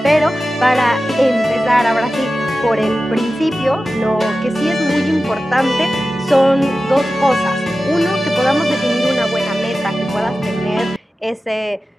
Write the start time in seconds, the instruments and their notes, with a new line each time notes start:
Already playing: tonewheel organ A3 D4 F#4 A4
0.05 fingered electric bass A1, clean electric guitar D4, violin D5, kick, closed hi-hat
0.40 clean electric guitar D4, closed hi-hat
0.75 clean electric guitar F#4, violin C#5, closed hi-hat
1.09 clean electric guitar E4, violin E5, snare, closed hi-hat
1.44 fingered electric bass D2, clean electric guitar D4, kick, closed hi-hat
1.79 clean electric guitar E4, violin D5, snare, closed hi-hat
2.13 fingered electric bass D2, clean electric guitar D4, violin C#5, closed hi-hat
2.47 fingered electric bass D2, clean electric guitar C#4, kick, closed hi-hat
2.82 fingered electric bass D2, clean electric guitar D4, kick, closed hi-hat
3.17 clean electric guitar E4, snare, closed hi-hat
3.51 fingered electric bass A1, clean electric guitar F#4, kick, closed hi-hat
3.86 fingered electric bass D2, tonewheel organ F#3 A3 F#4 A4, clean electric guitar D4, kick, closed hi-hat
4.20 clean electric guitar F#4, violin C#5, closed hi-hat
4.55 clean electric guitar D4, violin D5, closed hi-hat
4.89 fingered electric bass F#2, clean electric guitar D4, snare, closed hi-hat
5.24 fingered electric bass D2, clean electric guitar C#4, kick, snare, closed hi-hat
5.58 clean electric guitar D4, violin B4, closed hi-hat
5.93 fingered electric bass C#2, clean electric guitar D4, kick, closed hi-hat
6.27 fingered electric bass D2, clean electric guitar F#4, closed hi-hat
6.62 fingered electric bass D2, clean electric guitar C#4, violin A4, kick, closed hi-hat
6.97 clean electric guitar D4, violin C#5, snare, closed hi-hat
7.31 fingered electric bass D2, clean electric guitar F#4, kick, closed hi-hat
7.66 fingered electric bass A1, clean electric guitar D4, violin D5, kick, closed hi-hat
8.01 clean electric guitar D4, closed hi-hat
8.36 clean electric guitar F#4, closed hi-hat
8.70 clean electric guitar E4, snare, closed hi-hat
9.04 fingered electric bass D2, clean electric guitar D4, kick, closed hi-hat
9.39 clean electric guitar E4, closed hi-hat
9.74 fingered electric bass D2, clean electric guitar D4, closed hi-hat
10.08 fingered electric bass D2, clean electric guitar C#3, kick, closed hi-hat
10.42 fingered electric bass D2, clean electric guitar D4, kick, snare, closed hi-hat
10.77 clean electric guitar E4, snare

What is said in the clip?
Pero para empezar, ahora sí, por el principio, lo que sí es muy importante son dos cosas. Uno, que podamos definir una buena meta, que puedas tener ese